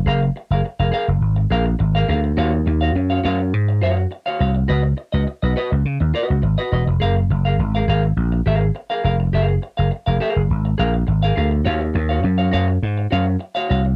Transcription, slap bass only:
\new Staff \with { instrumentName = "Slap bass" } { \clef bass \time 4/4 \key fis \major \tempo 4 = 103 fis,,8 r16 fis,,16 r16 eis,,16 r16 fis,,16 gis,,8 ais,,8 gis,,8 d,8 | dis,8 dis,8 fis,8 fis,8 gis,8 fis,8 r8 bis,,8 | cis,8 r16 cis,16 r16 b,,16 r16 cis,16 cis16 dis,16 r16 cis,16 gis,,16 r16 e,,16 eis,,16 | fis,,8 fis,,8 gis,,8 gis,,8 ais,,8 gis,,8 r8 eis,,8 |
fis,,8 r16 fis,,16 r16 eis,,16 r16 fis,,16 gis,,8 ais,,8 gis,,8 d,8 | dis,8 dis,8 fis,8 fis,8 gis,8 fis,8 r8 bis,,8 | }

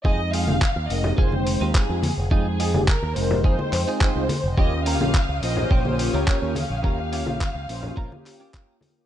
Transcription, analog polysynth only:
\new Staff \with { instrumentName = "Analog polysynth" } { \time 4/4 \key f \minor \tempo 4 = 106 <aes c' ees' g''>8. <aes c' ees' g'>16 r8 <aes c' ees' bes'>8. <aes c' ees' g''>4 <aes c' ees' f'>16 r8 | <aes c' ees' g''>8. <aes c' ees' g'>16 r8 <aes c' ees' bes'>8. <aes c' ees' g''>4 <aes c' ees' f'>16 r8 | <bes des' f' g'>8. <bes des' f' g'>16 r8 <bes des' f' c''>8. <bes des' f' g'>4 <bes des' f' g'>16 r8 | <bes des' f' g'>8. <bes des' f' g'>16 r8 <bes des' f' c''>8. <bes des' f' g'>16 <bes des' f' g'>8 <bes des' f' bes'>8 <bes des' f' g'>16 <bes des' f' g'>16 | }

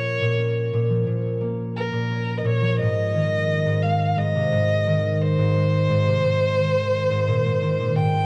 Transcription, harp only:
\new Staff \with { instrumentName = "Harp" } { \clef bass \time 4/4 \key aes \mixolydian \tempo 4 = 87 bes16 bes,16 des'8 bes,16 f16 bes,8 bes8. bes,16 des'8 bes,16 f16 | aes,8 ees8. aes,16 aes8 aes,16 c16 aes,8 ees8. aes,16 | aes8 aes,16 c16 aes,8 ees8. aes,16 bes,16 aes,16 ees16 bes,16 aes,16 aes,16 | }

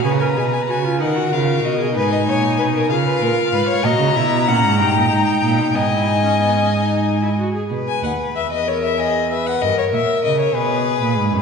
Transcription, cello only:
\new Staff \with { instrumentName = "Cello" } { \clef bass \time 6/8 \key cis \mixolydian \tempo 4. = 63 cis8 b,8 cis8 dis8 cis8 b,8 | gis,8 ais,8 b,8 cis8 ais,8 gis,8 | \key gis \minor ais,16 cis16 b,8 ais,16 gis,16 g,16 ais,16 gis,8 ais,16 b,16 | gis,2~ gis,8 r8 |
b,8 dis,8 e,2 | g,8 ais,8 cis8 b,8. ais,16 gis,16 fis,16 | }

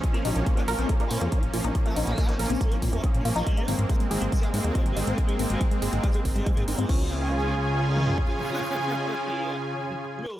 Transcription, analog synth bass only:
\new Staff \with { instrumentName = "Analog synth bass" } { \clef bass \time 4/4 \key des \major \tempo 4 = 140 r8 bes,,16 bes,,16 r8 bes,,16 bes,,16 r8 bes,16 f,16 r16 bes,,16 bes,,16 bes,,16 | r8 bes,,16 bes,,16 r8 bes,,16 bes,,16 r8 bes,16 f,16 r16 bes,,16 bes,,16 bes,,16 | r8 aes,,16 aes,,16 r8 aes,,16 aes,,16 r8 aes,16 ees,16 r16 aes,,16 aes,,16 aes,,16 | r8 aes,,16 aes,,16 r8 aes,,16 aes,,16 r8 aes,,16 aes,,16 r16 aes,16 aes,,16 aes,16 |
des,2. r4 | r1 | }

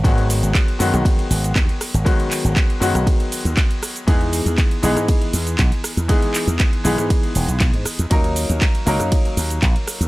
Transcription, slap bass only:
\new Staff \with { instrumentName = "Slap bass" } { \clef bass \time 4/4 \key gis \minor \tempo 4 = 119 gis,,8. gis,,16 r8 fis,16 b,,16 r8 gis,,8 dis,16 r8 gis,,16 | r8. gis,,16 r8 fis,16 b,,16 r8. dis,16 r4 | e,8. e,16 r8 b,,16 gis,16 r8 e,8 b,,16 r8 e,16 | r8. e,16 r8 b,,16 gis,16 r8 e,,16 b,,8 gis,16 r16 e,16 |
dis,8. dis,16 r8 cis,16 fis,16 r8 dis,8 ais,,16 r8 dis,16 | }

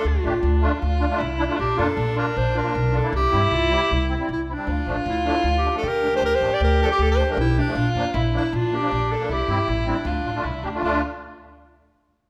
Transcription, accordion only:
\new Staff \with { instrumentName = "Accordion" } { \time 4/4 \key d \minor \tempo 4 = 156 r8 <a d' g'>16 r8. <a d' f'>16 r8. <d' f'>16 <a d' f'>16 r8 <d' e'>16 <a d' f'>16 | r8 <bes d' f'>16 r8. <bes d' f'>16 r8. <d' f'>16 <bes d' f'>16 r8 <d' f'>16 <bes d' e'>16 | r8 <g c' e'>16 r8. <g c' e'>16 r8. <c' e'>16 <g c' e'>16 r8 <c' e'>16 <g c' d'>16 | r8 <f a d'>16 r8. <f a d'>16 r8. <a d'>16 <f a d'>16 r8 <a d'>16 <f a d'>16 |
r8 <f a d'>16 r8. <f a d'>16 r8. <a d'>16 <f a d'>16 r8 <a d'>16 <f a d'>16 | r8 <f bes d'>16 r8. <f bes d'>16 r8. <bes d'>16 <f bes d'>16 r8 <bes d'>16 <f bes d'>16 | r8 <g c' e'>16 r8. <g c' e'>16 r8. <d' f'>16 <a d' f'>16 r8 <d' g'>16 <a d' f'>16 | <a d' f'>8 r2. r8 | }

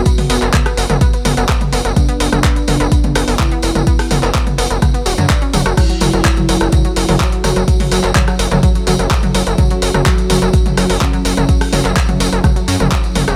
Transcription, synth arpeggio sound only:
\new Staff \with { instrumentName = "Synth arpeggio sound" } { \clef bass \time 4/4 \key fis \minor \tempo 4 = 126 b16 b16 b16 b16 b16 b16 b16 b16 b16 b16 b16 b16 b16 b16 b16 b16 | b16 b16 b16 b16 b16 b16 b16 b16 b16 b16 b16 b16 b16 b16 b16 b16 | b16 b16 b16 b16 b16 b16 b16 b16 b16 b16 fis'16 d'16 d''16 cis'16 fis16 fis'16 | fis16 fis16 fis16 fis16 fis16 fis16 fis16 fis16 fis16 fis16 fis16 fis16 fis16 fis16 fis16 fis16 |
fis16 fis16 fis16 fis16 fis16 fis16 fis16 fis16 fis16 fis16 fis16 fis16 fis16 fis16 fis16 fis16 | fis16 fis16 fis16 fis16 fis16 fis16 fis16 fis16 fis16 fis16 fis16 fis16 fis16 fis16 fis16 fis16 | fis16 fis16 fis16 fis16 fis16 fis16 fis16 fis16 fis16 fis16 cis'16 fis16 fis16 fis16 cis'16 fis16 | }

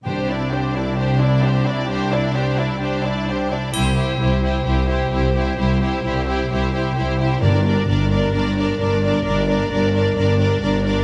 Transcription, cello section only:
\new Staff \with { instrumentName = "Cello section" } { \clef bass \time 4/4 \key c \mixolydian \tempo 4 = 131 c,1~ | c,2.~ c,8 r8 | c,4 c,4 c,4 c,4 | c,4 c,4 c,4 c,4 |
g,4 g,4 g,4 g,4 | g,4 g,4 g,4 g,4 | }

